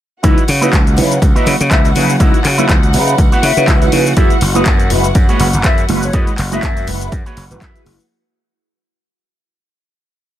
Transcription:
0.23 C#2 F#3 D#4 E4 F#4 B4 D#5 F#5, kick, closed hi-hat, tambourine, shaker
0.38 closed hi-hat, shaker
0.48 C#3, open hi-hat, tambourine
0.61 F#3 D#4 E4 F#4 B4 D#5, closed hi-hat, tambourine, high conga, shaker
0.72 C#2, kick, clap, closed hi-hat, tambourine, shaker
0.86 muted clean electric guitar stroke, closed hi-hat, shaker
0.96 C#3 F#3 D#4 E4 B4, open hi-hat, tambourine
1.11 muted clean electric guitar stroke, closed hi-hat, tambourine, shaker
1.22 C#2, kick, closed hi-hat, tambourine, shaker
1.35 F#3 D#4 E4 F#4 B4 D#5, closed hi-hat, tambourine, high conga, shaker
1.46 C#3, open hi-hat, tambourine
1.60 C#3, closed hi-hat, tambourine, shaker
1.70 C#2 E4 F#4 B4 D#5 E5, kick, clap, closed hi-hat, tambourine, shaker
1.84 closed hi-hat, tambourine, shaker
1.95 C#3 F#3 D#4 E4 B4, open hi-hat, tambourine, high conga, low conga
2.09 muted clean electric guitar stroke, tambourine, shaker
2.20 C#2 F#3 D#4 E4 F#4 B4 D#5, kick, closed hi-hat, tambourine, shaker
2.34 closed hi-hat, shaker
2.44 C#3, clap, open hi-hat, tambourine
2.58 F#3 D#4 E4 F#4 B4 E5, closed hi-hat, tambourine, high conga, shaker
2.68 C#2, kick, clap, closed hi-hat, tambourine, shaker
2.82 muted clean electric guitar stroke, closed hi-hat, shaker
2.93 C#3 F#3 D#4 E4 B4, open hi-hat, tambourine
3.07 muted clean electric guitar stroke, tambourine, shaker
3.18 C#2, kick, closed hi-hat, tambourine, shaker
3.32 E4 F#4 B4 F#5, closed hi-hat, tambourine, high conga, shaker
3.43 C#3 E5, open hi-hat, tambourine
3.56 C#3 F#3 D#4 E4 B4, closed hi-hat, tambourine, shaker
3.67 C#2 E4 F#4 B4 D#5, kick, clap, closed hi-hat, tambourine, shaker
3.81 F#3 D#4 E4 B4, closed hi-hat, tambourine, shaker
3.92 C#3, open hi-hat, tambourine, high conga, low conga
4.06 muted clean electric guitar stroke, tambourine, shaker
4.16 F#2 G#3 E4 F#4 G#4 B4 E5, kick, closed hi-hat, tambourine, shaker
4.30 closed hi-hat, shaker
4.41 F#1, open hi-hat, tambourine
4.55 G#3 E4 F#4 G#4 B4 D#5, closed hi-hat, tambourine, high conga, shaker
4.66 F#2, kick, clap, closed hi-hat, tambourine, shaker
4.79 muted clean electric guitar stroke, closed hi-hat, shaker
4.90 F#1 G#3 E4 F#4 B4, open hi-hat, tambourine
5.04 muted clean electric guitar stroke, closed hi-hat, tambourine, shaker
5.15 F#2, kick, closed hi-hat, tambourine, shaker
5.28 G#3 E4 F#4 G#4 B4 C#5, closed hi-hat, tambourine, high conga, shaker
5.40 F#1, open hi-hat, tambourine
5.53 F#1, closed hi-hat, tambourine, shaker
5.64 F#2 F#4 G#4 B4 E5, kick, clap, closed hi-hat, tambourine, shaker
5.78 closed hi-hat, tambourine, shaker
5.89 F#1 G#3 E4 F#4 B4, open hi-hat, tambourine, high conga, low conga
6.02 C#5, muted clean electric guitar stroke, tambourine, shaker
6.13 F#2 G#3 E4 F#4 G#4 B4 D#5, kick, closed hi-hat, tambourine, shaker
6.27 closed hi-hat, shaker
6.38 F#1, clap, open hi-hat, tambourine
6.51 G#3 E4 F#4 G#4 B4 D#5 E5, closed hi-hat, tambourine, high conga, shaker
6.63 kick, clap, closed hi-hat, tambourine, shaker
6.76 muted clean electric guitar stroke, closed hi-hat, tambourine, shaker
6.87 F#1 G#3 E4 F#4 B4, open hi-hat, tambourine
7.01 muted clean electric guitar stroke, closed hi-hat, tambourine, shaker
7.12 F#2, kick, closed hi-hat, tambourine, shaker
7.26 F#4 G#4 B4 C#5, closed hi-hat, tambourine, high conga, shaker
7.37 F#1, open hi-hat, tambourine
7.50 F#1 G#3 E4 F#4 B4, closed hi-hat, tambourine, low conga, shaker
7.61 F#2 F#4 G#4 B4 E5, kick, clap, closed hi-hat, tambourine, shaker
7.75 G#3 E4 F#4 B4, closed hi-hat, tambourine, shaker
7.85 F#1, open hi-hat, tambourine, high conga, low conga
7.99 muted clean electric guitar stroke, tambourine, shaker

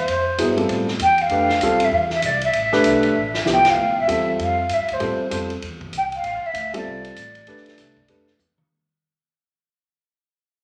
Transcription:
Already playing: C5
0.08 F2, ride
0.38 G2 F#3 B3 E4 G#4, hi-hat pedal, ride
0.57 G3 C4 F4 A4, ride
0.69 A2, ride
0.88 snare
0.99 E2 G5, hi-hat pedal, ride
1.18 F5, ride
1.29 F2 A3 D4 G4 B4, ride
1.49 snare
1.61 D2 G3 C4 F4 A4, hi-hat pedal, ride
1.72 C2
1.80 A1, ride
1.84 E5
1.91 E2 F5
2.10 E5, snare
2.22 C2 D5, hi-hat pedal, ride
2.41 E5, ride
2.53 A1, ride
2.72 A3 D4 G4 B4, snare
2.84 B1, hi-hat pedal, ride
3.03 ride
3.16 A1
3.34 snare
3.45 C2 F3 B3 E4 G4, snare, hi-hat pedal
3.52 G5
3.65 snare, ride
3.70 F5
3.77 D2
3.88 C2
3.98 A1 E5
4.08 E2 G3 C4 F4 A4, hi-hat pedal, ride
4.39 F2 F5, ride
4.69 G2, hi-hat pedal, ride
4.73 E5
4.79 F2
4.88 D2, ride
4.93 C5
5.00 A2 G3 C4 F4 A4, ride
5.19 muted upright bass stroke
5.30 F2 G3 C4 F4 A4, hi-hat pedal, ride
5.50 ride
5.62 E2, ride
5.81 kick
5.92 C2, hi-hat pedal, ride
5.97 G5
6.12 F5, ride
6.23 A1, ride
6.43 E5, muted upright bass stroke
6.54 D2, hi-hat pedal, ride
6.73 G3 C4 F4 A4 D5, ride
6.85 C2
7.04 ride
7.16 A1, hi-hat pedal, ride
7.35 ride
7.47 D2 A3 D4 G4 B4, ride
7.57 snare
7.66 snare, ride
7.78 C2, snare, hi-hat pedal, ride
7.97 kick
8.08 F2 A3 D4 G4 B4, ride
8.27 snare
8.39 E2, hi-hat pedal, high tom
8.58 mid tom

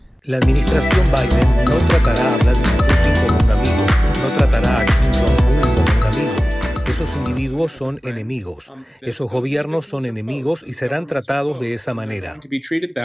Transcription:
0.42 C2 G3 B3 D4 E4 G4 B4 E5, kick, closed hi-hat, tambourine
0.56 open hi-hat, tambourine
0.67 C2, open hi-hat, tambourine, high conga
0.80 C2 E4 G4 E5, tambourine
0.91 C2 B3 E5, kick, clap, closed hi-hat, tambourine
1.05 closed hi-hat, tambourine
1.17 open hi-hat, tambourine
1.30 C2 E4 G4, closed hi-hat, tambourine, low conga
1.41 B2 F#3 A3 B3 E4 F#4 A4 B4 A5, kick, closed hi-hat, tambourine
1.54 B3 E4 A4 D5, tambourine
1.66 B1 F#3 B3 E4 A4 D5, open hi-hat, tambourine, low conga, high woodblock
1.80 E2, closed hi-hat, tambourine, low conga
1.91 F#3 B3 E4 A4, kick, clap, closed hi-hat, tambourine
2.04 A2, tambourine, high woodblock
2.15 E3 A3 B3 D4 E4 G4 A4 B4, open hi-hat, tambourine
2.29 B3 D4 A4, tambourine
2.40 B1 E3 B3 D4 A4, kick, closed hi-hat
2.55 open hi-hat, tambourine
2.65 B1, clap, open hi-hat, tambourine, high conga
2.78 E2 B3 D4 A4 D5, kick, closed hi-hat, tambourine, high conga, high woodblock
2.90 E2 E3 B3 D4 A4, kick, clap, closed hi-hat, tambourine
3.04 closed hi-hat
3.15 G3 B3 D4 E4 F#4 B4 F#5, open hi-hat, tambourine
3.28 E2, closed hi-hat, tambourine, low conga, high woodblock
3.40 E1, kick, closed hi-hat, tambourine
3.52 B3 D4 F#4, tambourine
3.64 E2 G3 B3 D4 F#4, open hi-hat, tambourine
3.78 G2, closed hi-hat, tambourine
3.89 G3 B3, kick, clap, closed hi-hat, tambourine
4.03 D2, closed hi-hat, tambourine, low conga
4.13 G3 B3 D4 F#4, open hi-hat, tambourine, high conga
4.27 B3 D4 F#4, tambourine
4.38 C2 G3 B3 D4 E4 G4 B4 E5, kick, closed hi-hat, tambourine
4.53 open hi-hat, tambourine
4.63 C2, open hi-hat, tambourine, high conga
4.76 C2 B3 E4 G4 E5, tambourine
4.88 C2 G3 E4 E5, kick, clap, closed hi-hat, tambourine
5.02 closed hi-hat, tambourine
5.13 open hi-hat, tambourine
5.26 C2 B3 E4 G4, closed hi-hat, tambourine, low conga
5.38 B2 F#3 A3 B3 E4 F#4 A4 B4 A5, kick, closed hi-hat, tambourine
5.51 B3 E4 A4, tambourine
5.62 B1 F#3 B3 E4 A4, open hi-hat, tambourine, low conga, high woodblock
5.76 E2, closed hi-hat, tambourine, low conga
5.88 B3 E4 A4, kick, clap, closed hi-hat, tambourine
6.02 A2, tambourine, high woodblock
6.12 E3 A3 B3 D4 E4 G4 A4 B4, open hi-hat, tambourine
6.26 B3 D4 A4, tambourine
6.37 B1 E3 B3 D4 A4 D5, kick, closed hi-hat, tambourine
6.51 open hi-hat, tambourine
6.62 B1 D5, clap, open hi-hat, tambourine, high conga
6.75 E2 B3 D4 A4 D5, kick, closed hi-hat, tambourine, high conga, high woodblock
6.87 E2 E3 B3 D4 A4, kick, clap, closed hi-hat, tambourine
7.01 closed hi-hat, tambourine
7.12 G3 B3 D4 E4 F#4 B4 F#5, open hi-hat, tambourine
7.25 E2, closed hi-hat, tambourine, low conga, high woodblock
7.37 kick, closed hi-hat, tambourine
7.49 B3 D4 F#4, tambourine
7.61 G3 B3 D4 F#4, open hi-hat, tambourine
7.75 E1, closed hi-hat, tambourine
7.86 G3, kick, clap, closed hi-hat, tambourine
7.99 B3 D4 F#4, closed hi-hat, tambourine, low conga
8.10 G3 B3 D4 F#4, open hi-hat, tambourine, high conga
8.23 B3 D4 F#4, tambourine

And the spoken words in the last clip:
La administración Biden no tratará a Vladimir Putin como un amigo, no tratará a Kim Jong-un como un amigo. Esos individuos son enemigos, esos gobiernos son enemigos y serán tratados de esa manera.